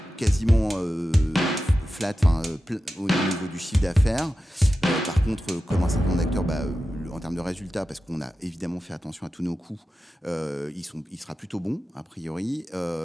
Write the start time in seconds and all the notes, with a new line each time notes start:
0.27 kick, closed hi-hat
0.49 kick
0.70 closed hi-hat
1.14 kick, closed hi-hat
1.36 snare
1.57 closed hi-hat
1.69 kick
2.01 closed hi-hat
2.23 kick
2.44 closed hi-hat
2.88 closed hi-hat
3.09 snare
3.31 closed hi-hat
3.75 kick, closed hi-hat
3.96 kick
4.18 closed hi-hat
4.62 kick, closed hi-hat
4.73 closed hi-hat
4.83 snare
5.05 closed hi-hat
5.16 kick
5.49 closed hi-hat
5.70 impact